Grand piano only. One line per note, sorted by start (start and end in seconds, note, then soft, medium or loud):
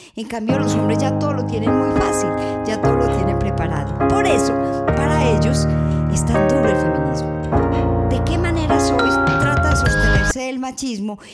0.49 2.80 G#2 soft
0.49 2.80 D#3 soft
0.49 1.48 C4 medium
0.49 1.49 D#4 soft
0.49 1.49 G#4 medium
1.66 1.91 C4 medium
1.66 1.92 D#4 soft
1.66 1.92 G#4 medium
1.96 2.70 C4 medium
1.96 2.70 D#4 medium
1.96 2.70 G#4 medium
2.83 4.84 C#2 soft
2.83 4.84 G#2 soft
2.83 3.82 C#4 medium
2.83 3.83 F4 medium
2.83 3.83 G#4 medium
4.00 4.25 C#4 medium
4.00 4.25 F4 medium
4.00 4.25 G#4 medium
4.30 4.88 C#4 medium
4.30 4.88 F4 soft
4.30 4.89 G#4 medium
4.88 7.18 D#2 medium
4.88 7.18 A#2 medium
4.88 5.87 D#4 medium
4.88 5.87 G4 medium
4.88 5.88 A#4 medium
6.34 6.59 D#4 medium
6.34 6.60 G4 medium
6.34 6.60 C#5 medium
6.63 7.38 D#4 medium
6.63 7.39 G4 medium
6.63 7.39 C5 medium
7.52 9.82 A#1 medium
7.52 9.82 F2 soft
7.52 8.51 C#4 medium
7.52 8.51 F4 medium
7.52 7.59 G#4 soft
7.59 8.55 A#4 medium
8.69 8.94 C#4 medium
8.69 8.94 F4 medium
8.69 8.94 G#4 medium
8.99 9.73 C#4 medium
8.99 9.73 F4 medium
8.99 9.73 G4 medium
8.99 9.12 A#5 medium
9.14 9.27 G#5 medium
9.28 9.55 G5 medium
9.56 9.84 F5 medium
9.86 10.31 G#2 medium
9.86 10.31 D#3 medium
9.86 10.23 D#4 medium
9.86 10.23 G#4 medium
9.86 10.24 C5 medium